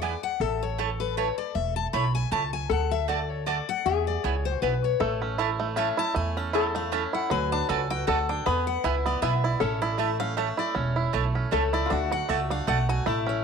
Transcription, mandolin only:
0.02 0.12 B3 medium
0.02 0.12 E4 medium
0.02 0.13 B4 medium
0.02 0.13 G#5 medium
0.78 0.89 A3 medium
0.78 0.89 E4 medium
0.78 0.89 C#5 loud
0.78 0.89 A5 medium
1.17 1.27 A3 medium
1.17 1.28 E4 medium
1.17 1.28 C#5 medium
1.17 1.28 A5 loud
1.93 2.04 A3 medium
1.93 2.04 E4 loud
1.93 2.04 C#5 loud
1.93 2.04 A5 loud
2.31 2.42 A3 medium
2.31 2.42 E4 loud
2.31 2.43 C#5 loud
2.31 2.43 A5 loud
3.08 3.19 A3 medium
3.08 3.19 F#4 medium
3.08 3.19 D5 loud
3.08 3.19 A5 loud
3.46 3.57 A3 medium
3.46 3.57 F#4 loud
3.46 3.57 D5 medium
3.46 3.58 A5 loud
4.24 4.34 B3 medium
4.24 4.34 E4 loud
4.24 4.35 B4 loud
4.24 4.35 G#5 loud
4.62 4.73 B3 medium
4.62 4.73 E4 medium
4.62 4.73 B4 medium
4.62 4.73 G#5 medium
5.39 5.49 A3 medium
5.39 5.49 E4 loud
5.39 5.49 C#5 loud
5.39 5.49 A5 loud
5.77 5.88 A3 medium
5.77 5.88 E4 loud
5.77 5.88 C#5 loud
5.77 5.88 A5 loud
6.53 6.64 A3 medium
6.53 6.64 E4 medium
6.53 6.64 C#5 loud
6.53 6.65 A5 loud
6.92 7.02 A3 medium
6.92 7.03 E4 loud
6.92 7.03 C#5 loud
6.92 7.03 A5 loud
7.69 7.79 A3 medium
7.69 7.79 F#4 loud
7.69 7.80 D5 loud
7.69 7.80 A5 medium
8.07 8.17 A3 medium
8.07 8.18 F#4 medium
8.07 8.18 D5 loud
8.07 8.18 A5 loud
8.84 8.94 B3 medium
8.84 8.94 E4 loud
8.84 8.95 B4 medium
8.84 8.95 G#5 loud
9.22 9.32 B3 medium
9.22 9.32 E4 medium
9.22 9.33 B4 medium
9.22 9.33 G#5 loud
9.98 10.09 A3 medium
9.98 10.09 E4 medium
9.98 10.09 C#5 medium
9.98 10.09 A5 loud
10.37 10.47 A3 medium
10.37 10.48 E4 medium
10.37 10.48 C#5 medium
10.37 10.48 A5 loud
11.13 11.24 A3 medium
11.13 11.24 E4 medium
11.13 11.24 C#5 medium
11.13 11.24 A5 loud
11.51 11.62 A3 medium
11.51 11.62 E4 loud
11.51 11.63 C#5 loud
11.51 11.63 A5 loud
12.29 12.39 A3 medium
12.29 12.39 F#4 loud
12.29 12.39 D5 loud
12.29 12.39 A5 loud
12.67 12.77 A3 medium
12.67 12.78 F#4 medium
12.67 12.78 D5 loud
12.67 12.78 A5 loud

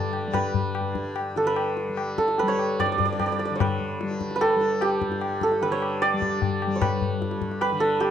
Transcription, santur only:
0.00 1.37 A4 medium
0.00 0.34 B4 medium
0.00 1.98 D5 loud
0.00 0.26 E5 loud
0.34 1.46 B4 medium
1.37 2.18 A4 medium
1.47 2.39 B4 medium
2.18 4.41 A4 medium
2.39 3.60 B4 loud
2.48 2.86 C#5 loud
2.80 2.85 D5 loud
2.86 2.92 D5 medium
2.92 2.98 D5 medium
2.98 3.05 D5 medium
3.05 3.12 D5 medium
3.13 3.19 D5 medium
3.19 3.26 D5 medium
3.26 3.32 D5 medium
3.32 3.39 D5 medium
3.39 3.45 D5 medium
3.45 3.61 D5 medium
3.55 5.71 C#5 medium
3.61 4.35 B4 medium
4.36 5.62 B4 medium
4.41 5.43 A4 loud
4.82 7.96 G4 loud
5.43 7.80 A4 medium
5.62 6.81 B4 medium
5.72 6.08 C#5 loud
6.02 6.82 D5 loud
6.76 8.11 C#5 medium
6.81 7.61 B4 loud
7.62 8.11 B4 loud
7.80 8.11 A4 loud
8.00 8.11 G4 medium

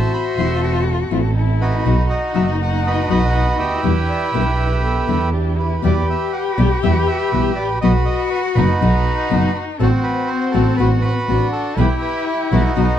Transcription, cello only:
0.00 1.36 F#4 medium
1.37 1.86 E4 medium
1.85 3.83 D#4 medium
3.84 4.79 E4 medium
4.83 5.34 B3 medium
5.33 5.59 D4 medium
5.57 5.81 E4 medium
5.81 7.83 G4 loud
7.82 8.79 F#4 loud
8.80 9.81 D#4 medium
9.80 11.28 C4 medium
11.29 11.78 D4 medium
11.77 12.76 E4 medium
12.77 12.99 D#4 medium

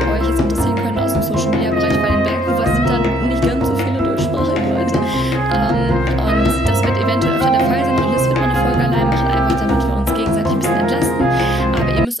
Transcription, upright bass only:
0.00 0.52 C2 medium
0.57 0.93 G2 medium
0.95 1.13 G2 medium
1.14 2.03 F2 medium
2.08 2.62 F2 medium
2.65 3.55 C2 medium
3.60 3.96 G2 medium
3.98 4.16 G2 medium
4.17 5.07 F2 medium
5.12 5.65 C2 medium
5.69 6.58 C2 medium
6.63 7.17 G2 medium
7.21 8.10 F2 medium
8.16 8.69 C2 medium
8.74 9.63 C2 medium
9.69 10.04 C2 medium
10.06 10.24 E2 medium
10.25 11.14 F2 medium
11.20 11.73 C2 medium
11.76 12.05 C2 medium

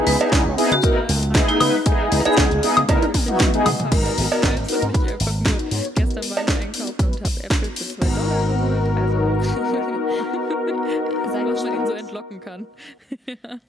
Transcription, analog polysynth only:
0.00 0.16 B3 medium
0.00 0.17 D#4 medium
0.00 0.17 E4 medium
0.00 0.17 G#4 medium
0.19 0.44 B3 medium
0.19 0.44 D#4 medium
0.19 0.44 E4 medium
0.19 0.44 G#4 loud
0.57 0.73 B3 loud
0.57 0.73 D#4 medium
0.57 0.74 E4 loud
0.57 0.74 G#4 loud
0.82 0.99 B3 medium
0.82 0.99 D#4 medium
0.82 0.99 E4 medium
0.82 0.99 A#4 loud
1.34 1.57 B3 medium
1.34 1.58 D#4 medium
1.34 1.58 E4 medium
1.34 1.58 G#4 loud
1.59 1.76 B3 medium
1.59 1.76 D#4 medium
1.59 1.76 E4 medium
1.59 1.76 B4 medium
1.85 2.22 B3 medium
1.85 2.22 D#4 medium
1.85 2.22 E4 medium
1.85 2.22 G#4 medium
2.25 2.49 B3 medium
2.25 2.50 D#4 medium
2.25 2.50 E4 medium
2.25 2.50 G#4 loud
2.63 2.79 B3 loud
2.63 2.79 D#4 medium
2.63 2.79 E4 loud
2.63 2.79 G#4 loud
2.88 3.04 B3 medium
2.88 3.05 D#4 medium
2.88 3.05 E4 medium
2.88 3.05 A#4 medium
3.28 3.50 B3 loud
3.28 3.50 D#4 medium
3.28 3.51 E4 loud
3.28 3.51 F#4 loud
3.54 3.68 B3 loud
3.54 3.68 D#4 medium
3.54 3.69 E4 medium
3.54 3.69 G#4 loud
3.91 4.27 B3 medium
3.91 4.28 D#4 medium
3.91 4.28 F#4 medium
3.91 4.28 A#4 medium
4.31 4.55 B3 medium
4.31 4.55 D#4 medium
4.31 4.55 F#4 medium
4.31 4.55 A#4 medium
4.68 4.84 B3 loud
4.68 4.84 D#4 medium
4.68 4.84 F#4 medium
4.68 4.85 A#4 loud
4.94 5.10 B3 medium
4.94 5.10 D#4 medium
4.94 5.10 F#4 medium
4.94 5.10 B4 medium
5.45 5.68 B3 medium
5.45 5.68 D#4 medium
5.45 5.68 F#4 medium
5.45 5.68 A#4 medium
5.71 5.87 B3 medium
5.71 5.87 D#4 medium
5.71 5.87 F#4 medium
5.71 5.87 C#5 medium
5.96 6.32 B3 medium
5.96 6.32 D#4 medium
5.96 6.33 F#4 medium
5.96 6.33 A#4 medium
6.35 6.59 B3 medium
6.35 6.60 D#4 medium
6.35 6.60 F#4 medium
6.35 6.60 A#4 loud
6.73 6.89 B3 loud
6.73 6.89 D#4 medium
6.73 6.89 F#4 medium
6.73 6.90 A#4 loud
6.99 7.15 B3 medium
6.99 7.15 D#4 medium
6.99 7.15 F#4 medium
6.99 7.15 B4 medium
7.50 7.73 B3 medium
7.50 7.73 D#4 medium
7.50 7.73 F#4 medium
7.50 7.73 A#4 medium
7.76 7.92 B3 medium
7.76 7.92 D#4 medium
7.76 7.92 F#4 medium
7.76 7.92 C#5 medium
8.00 11.87 B3 medium
8.00 11.88 D#4 medium
8.00 11.89 F#4 medium
8.00 11.90 A#4 medium

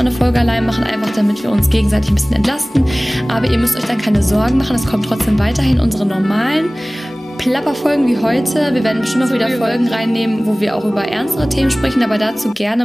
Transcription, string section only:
0.00 5.83 A4 medium
0.00 0.33 F#5 medium
0.00 0.33 A5 medium
0.00 0.33 D6 medium
0.35 2.74 C#5 medium
0.35 2.75 C#6 medium
2.77 4.13 D#5 medium
2.77 4.13 C6 medium
4.16 5.86 E5 medium
4.16 5.86 C#6 medium
4.16 5.86 D6 medium
5.86 8.26 B4 medium
5.86 8.26 F#5 medium
5.86 8.26 D6 medium
8.28 11.36 A#4 medium
8.28 11.36 G5 medium
8.28 11.36 E6 medium
11.39 12.53 B4 medium
11.39 12.53 A5 medium
11.39 12.53 D6 medium

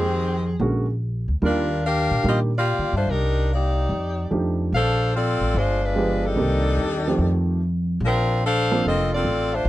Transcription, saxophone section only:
0.00 0.61 D#3 medium
0.00 0.61 C4 medium
0.00 0.61 G4 medium
0.00 0.89 G#4 medium
1.44 1.82 G3 medium
1.44 1.82 D4 medium
1.44 1.82 F4 medium
1.44 1.82 A#4 medium
1.86 2.26 D4 medium
1.86 2.26 G4 medium
1.86 2.26 A#4 medium
1.86 2.26 F5 loud
2.28 2.40 A#3 medium
2.28 2.39 F4 medium
2.28 2.40 G4 medium
2.28 2.40 D#5 medium
2.57 2.94 A#3 medium
2.57 2.94 F4 medium
2.57 2.93 G4 medium
2.57 2.93 D5 medium
2.96 3.08 A3 medium
2.96 3.08 D4 medium
2.96 3.08 F4 medium
2.96 3.08 C5 medium
3.10 3.50 G3 medium
3.10 3.50 D4 medium
3.10 3.50 D#4 medium
3.10 3.50 A#4 medium
3.53 3.89 A#3 medium
3.53 4.30 D#4 medium
3.53 4.30 G4 medium
3.53 4.30 D5 medium
4.74 5.12 D4 medium
4.74 5.12 A4 medium
4.74 5.12 C5 medium
4.74 5.12 F5 loud
5.16 5.56 C4 medium
5.16 5.56 F4 medium
5.16 5.56 A4 medium
5.16 5.56 D5 medium
5.57 5.83 G#3 medium
5.57 5.84 D4 medium
5.57 5.83 F4 medium
5.57 5.84 C5 medium
5.84 6.24 G#3 medium
5.84 6.25 D4 medium
5.84 6.25 F4 medium
5.84 6.25 B4 medium
6.26 7.48 G3 medium
6.26 7.49 D4 medium
6.26 7.49 D#4 medium
6.26 7.48 A4 medium
8.05 8.42 F3 medium
8.05 8.42 C4 medium
8.05 8.42 D4 medium
8.05 8.42 A#4 medium
8.46 8.83 D4 medium
8.46 8.83 A4 medium
8.46 8.83 C5 medium
8.46 8.83 F5 loud
8.87 9.11 C4 medium
8.87 9.11 F4 medium
8.87 9.11 A4 medium
8.87 9.11 D#5 loud
9.15 9.55 C4 medium
9.15 9.53 F4 medium
9.15 9.54 A4 medium
9.15 9.54 D5 loud
9.54 9.67 A3 medium
9.54 9.67 D4 medium
9.54 9.67 F4 medium
9.54 9.67 C5 medium

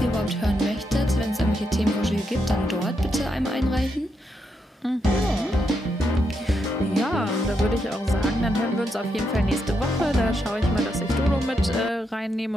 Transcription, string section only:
0.00 3.74 A4 medium
0.00 3.74 C5 medium
0.00 2.48 D#5 medium
0.00 3.74 G5 medium
2.50 3.76 D5 medium
5.05 11.89 A#4 medium
5.05 10.10 C5 medium
5.05 7.57 D#5 medium
5.05 10.10 G5 medium
7.59 11.89 D5 medium
10.15 11.89 B4 medium
10.15 11.89 F5 medium

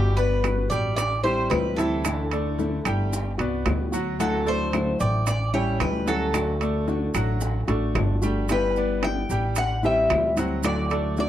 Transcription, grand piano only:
0.00 0.13 G3 medium
0.00 0.13 G4 medium
0.00 0.13 G5 medium
0.17 0.61 B3 medium
0.17 0.62 B4 medium
0.17 0.62 D5 medium
0.71 1.15 G3 medium
0.71 1.16 G5 medium
1.25 1.69 G3 medium
1.25 1.69 G4 medium
1.25 1.69 G5 medium
1.78 2.22 E3 medium
1.78 2.22 E4 medium
1.78 2.23 E5 medium
2.33 2.76 A3 medium
2.33 2.77 A4 medium
2.33 2.77 D5 medium
2.86 3.30 G3 medium
2.86 3.30 G4 medium
2.86 3.30 G5 medium
3.40 3.84 B3 medium
3.40 3.84 B4 medium
3.40 3.84 D5 medium
3.93 4.15 F#3 medium
3.93 4.15 F#4 medium
3.93 4.15 F#5 medium
4.20 4.42 F#3 medium
4.20 4.42 F#4 medium
4.20 4.42 F#5 medium
4.46 4.90 A3 medium
4.46 4.91 A4 medium
4.46 4.91 D5 medium
5.01 5.45 G5 medium
5.54 5.98 G3 medium
5.54 5.99 G4 medium
5.54 5.99 G5 medium
6.08 6.52 F#3 medium
6.08 6.52 F#4 medium
6.08 6.52 F#5 medium
6.61 7.05 A3 medium
6.61 7.06 A4 medium
6.61 7.06 D5 medium
7.15 7.59 F#3 medium
7.15 7.60 F#4 medium
7.15 7.60 F#5 medium
7.69 8.13 A3 medium
7.69 8.13 A4 medium
7.69 8.14 D5 medium
8.23 8.45 G3 medium
8.23 8.45 G4 medium
8.23 8.45 G5 medium
8.50 8.72 G3 medium
8.50 8.72 G4 medium
8.50 8.72 G5 medium
8.77 9.21 B3 medium
8.77 9.21 B4 medium
8.77 9.21 D5 medium
9.31 9.75 G3 medium
9.31 9.75 G4 medium
9.31 9.75 G5 medium
9.84 10.28 G3 medium
9.84 10.29 G4 medium
9.84 10.29 G5 medium
10.38 10.82 F#3 medium
10.38 10.82 F#4 medium
10.38 10.82 F#5 medium
10.91 11.29 A3 medium
10.91 11.29 A4 medium
10.91 11.29 D5 medium

